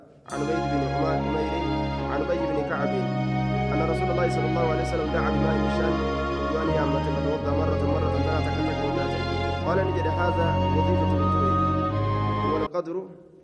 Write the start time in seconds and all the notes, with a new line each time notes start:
0.30 C#2 C#3 F4 G#4 F5 G#5, triangle
0.75 C#4
1.19 G#3 C#4 F5 A#5
1.59 C#4 D#4
1.98 C4 F4 C#5 G#5
2.38 C#4 A#5
2.49 G#5
2.58 F#5
2.67 G#5
2.77 C2 C3 D#4 F#4 D#5 F#5
3.17 G#3 D#4
3.54 F#3 F#4 G#4
3.92 G#3 F#4
4.30 F#3 G#4 D#5
4.69 G#3 A#4
5.06 C#2 C#3 F4 G#5
5.48 C#4
5.90 G#3 C#6
6.31 C#4
6.67 D#2 C4 D#4 G#4 A#5
7.05 C#4
7.41 F1 F2 C#4 G#4 C#5 G#5
7.80 C4 C#4
8.17 F3 C#4 F5
8.55 C#4 D#4
8.93 C4 F4 G#4 F5
9.29 C#4
9.64 F#1 F#2 D#4 F#4 C#5 A#5
10.02 C#4
10.39 C#3
10.79 C#4
11.17 C4 D#6
11.57 C#4
11.92 G#1 G#2 G#4 C6
12.28 G#3
12.63 D#3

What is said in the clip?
عن عبيد بن أمير عن أبي بن كعب أن رسول الله صلى الله عليه وسلم دعا بماء بشان ودوان يامته فتوضأ مرة مرة ترى تكتك وداته. قال نجد هذا وظيفة الوضوء هو القدر